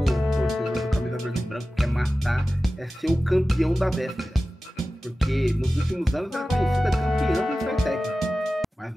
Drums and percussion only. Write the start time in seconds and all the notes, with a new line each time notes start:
0.07 kick, cross-stick, closed hi-hat
0.32 closed hi-hat
0.49 closed hi-hat, high conga
0.75 cross-stick, closed hi-hat, high conga
0.93 kick, closed hi-hat, low conga
1.19 closed hi-hat
1.36 closed hi-hat, high conga, low conga
1.60 closed hi-hat
1.79 kick, cross-stick, closed hi-hat
2.05 closed hi-hat
2.22 closed hi-hat
2.47 closed hi-hat, high conga
2.64 kick, closed hi-hat, low conga
2.90 closed hi-hat
3.07 closed hi-hat, low conga
3.50 kick, cross-stick, closed hi-hat
3.76 closed hi-hat
3.92 closed hi-hat, high conga, low conga
4.18 cross-stick, high conga
4.36 kick, closed hi-hat, low conga
4.62 closed hi-hat
4.79 closed hi-hat, high conga, low conga
5.03 closed hi-hat
5.21 kick, cross-stick, closed hi-hat
5.48 closed hi-hat
5.64 open hi-hat
5.89 closed hi-hat, high conga
6.07 kick, closed hi-hat, low conga
6.32 closed hi-hat
6.50 closed hi-hat, low conga
6.75 closed hi-hat
6.92 kick, cross-stick, closed hi-hat
7.18 closed hi-hat
7.35 closed hi-hat, high conga
7.60 closed hi-hat, high conga
7.79 kick, closed hi-hat, low conga
8.04 closed hi-hat
8.22 closed hi-hat, high conga, low conga
8.46 closed hi-hat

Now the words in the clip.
o torcedor do camisa verde e branco quer matar é ser o campeão da véspera. Porque nos últimos anos ela tem sido campeã do ensaio técnico. Mas